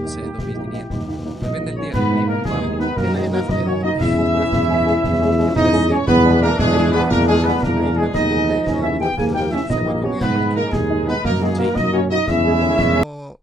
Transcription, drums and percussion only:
0.39 concert bass drum medium
0.39 snare medium
0.73 snare soft
0.90 concert bass drum medium
0.90 snare medium
1.42 concert bass drum medium
1.42 snare medium
1.94 concert bass drum medium
1.94 snare medium
1.94 crash medium
2.45 concert bass drum medium
2.45 snare medium
2.80 snare medium
2.97 concert bass drum medium
2.97 snare medium
3.49 concert bass drum medium
3.49 snare medium
4.01 concert bass drum medium
4.01 snare medium
4.01 crash soft
4.52 concert bass drum medium
4.52 snare medium
4.87 snare medium
5.04 concert bass drum medium
5.04 snare medium
5.56 concert bass drum medium
5.56 snare medium
6.08 concert bass drum loud
6.08 snare medium
6.08 crash soft
6.59 concert bass drum medium
6.59 snare medium
6.94 snare medium
7.11 concert bass drum medium
7.11 snare medium
7.63 concert bass drum medium
7.63 snare medium
8.14 concert bass drum medium
8.14 snare medium
8.14 crash soft
8.67 concert bass drum medium
8.67 snare medium
9.01 snare medium
9.18 concert bass drum medium
9.18 snare medium
9.70 concert bass drum medium
9.70 snare medium
10.21 concert bass drum medium
10.21 snare medium
10.21 crash medium
10.73 concert bass drum medium
10.73 snare medium
11.08 snare medium
11.25 concert bass drum medium
11.25 snare medium
11.76 concert bass drum medium
11.76 snare medium
12.28 concert bass drum medium
12.28 snare medium
12.28 crash soft
12.79 concert bass drum medium
12.79 snare medium

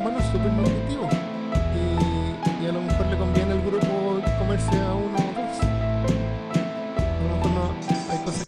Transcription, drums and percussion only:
0.20 kick medium
0.20 closed hi-hat medium
0.66 snare medium
0.66 closed hi-hat medium
1.11 snare medium
1.11 closed hi-hat medium
1.55 kick loud
1.55 closed hi-hat medium
2.00 snare medium
2.00 closed hi-hat medium
2.45 snare medium
2.45 closed hi-hat medium
2.90 kick medium
2.90 closed hi-hat medium
3.35 snare medium
3.35 closed hi-hat medium
3.81 snare medium
3.81 closed hi-hat soft
4.27 kick medium
4.27 closed hi-hat medium
4.72 snare medium
4.72 closed hi-hat medium
5.17 snare medium
5.17 closed hi-hat medium
5.62 kick loud
5.62 closed hi-hat medium
6.08 snare medium
6.08 closed hi-hat medium
6.54 snare medium
6.54 closed hi-hat medium
6.99 kick medium
6.99 closed hi-hat medium
7.44 snare medium
7.44 closed hi-hat medium
7.89 snare medium
7.89 closed hi-hat medium

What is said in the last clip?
humano es súper nutritivo. Y, y a lo mejor le conviene al grupo comerse a uno o dos. A lo mejor no, hay cosas